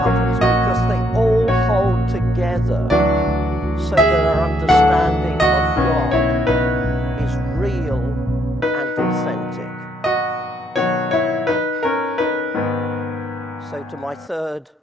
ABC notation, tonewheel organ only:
X:1
M:4/4
L:1/8
Q:1/4=84
K:B
V:1 name="Tonewheel organ" clef=bass
[F,A,C]8 | [=D,E,]8 | [C,B,C]8 | z8 |
z8 |]